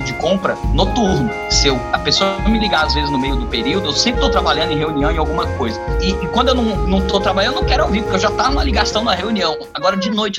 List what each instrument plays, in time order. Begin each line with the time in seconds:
Already playing: hammered dulcimer A#3 C#4, clarinet F5
0.00 hammered dulcimer F4 A#4
0.20 upright bass F2, clarinet C#5, snare
0.41 hammered dulcimer A#3 C#4 F4 A#4, snare
0.54 snare
0.64 upright bass G#1, kick
0.76 snare
0.84 hammered dulcimer G#3 C4 D#4 G#4, clarinet G#5
1.05 upright bass D#2, clarinet F#5, snare
1.27 hammered dulcimer G#3 C4 D#4 G#4, clarinet F5, snare
1.51 upright bass A#1, kick
1.64 snare
1.70 hammered dulcimer A#3 C#4 F4 A#4, clarinet D#5, snare
1.95 upright bass F2, snare
2.15 hammered dulcimer A#3 C#4 F4 A#4, clarinet F5, snare
2.31 snare
2.37 upright bass A#1, clarinet G#5, kick
2.59 hammered dulcimer A#3 C#4 F4 A#4, snare
2.74 clarinet C6, snare
2.82 upright bass C2, clarinet A#5, snare
3.03 hammered dulcimer A#3 C#4 F4 A#4
3.07 snare
3.18 snare
3.26 upright bass C#2, clarinet G#4, kick
3.34 clarinet G#4
3.41 clarinet G#4
3.46 hammered dulcimer G#3 C#4 F4 G#4, snare
3.51 clarinet A#4
3.62 snare
3.70 upright bass G#1, clarinet C5, snare
3.86 clarinet C#5
3.90 hammered dulcimer G#3 C#4 F4 G#4, snare
3.95 clarinet C5
4.14 upright bass C#2, clarinet A#4, kick
4.35 hammered dulcimer G#3 C#4 F4 G#4, clarinet G#4, snare
4.48 clarinet A#4, snare
4.57 upright bass G#1, clarinet A#4, snare
4.79 hammered dulcimer G#3 C#4 F4 G#4, clarinet G#4
4.99 upright bass C#2, clarinet G#4, kick
5.14 clarinet G#4
5.22 hammered dulcimer A#3 C#4 F4 A#4, clarinet A#4, snare
5.36 snare
5.44 upright bass F2, clarinet C5, snare
5.57 clarinet C#5
5.65 hammered dulcimer A#3 C#4 F4 A#4, clarinet C5, snare
5.87 upright bass C#2, clarinet A#4, kick
6.09 hammered dulcimer A#3 C#4 F#4 A#4, clarinet G#4 A#4, snare
6.17 clarinet G#4
6.22 clarinet A#4
6.31 upright bass C#2, clarinet A#4, snare
6.44 snare
6.53 hammered dulcimer A#3 C#4 F#4 A#4, clarinet G#4, snare
6.66 snare
6.75 upright bass C#2, clarinet G#4, kick
6.87 clarinet G#4
6.96 hammered dulcimer G#3 C#4 F4 G#4, clarinet A#4, snare
7.19 upright bass G#1, clarinet C5, snare
7.31 clarinet C#5
7.40 hammered dulcimer G#3 C#4 F4 G#4, clarinet C5, snare
7.62 upright bass C#2, clarinet A#4, kick
7.68 clarinet C5
7.75 clarinet A#4
7.83 hammered dulcimer G#3 C#4 F4 G#4, clarinet G#4, snare
7.95 clarinet A#4, snare
8.05 upright bass G#1, clarinet A#4, snare
8.26 hammered dulcimer G#3 C#4 F4 G#4, clarinet G#4, snare
8.48 upright bass C#2, clarinet G#4, kick
8.61 clarinet G#4
8.69 hammered dulcimer A#3 C#4 F4 A#4, clarinet A#4, snare
8.84 snare
8.92 upright bass F2, clarinet C5, snare
9.04 clarinet C#5
9.13 hammered dulcimer A#3 C#4 F4 A#4, clarinet C5, snare
9.37 clarinet A#4
9.81 clarinet C#5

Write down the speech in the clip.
de compra noturno. Se eu, a pessoa me ligar às vezes no meio do período, eu sempre tô trabalhando em reunião em alguma coisa. E, e quando eu não, não tô trabalhando, eu não quero ouvir, porque eu já tava numa ligação na reunião. Agora de noite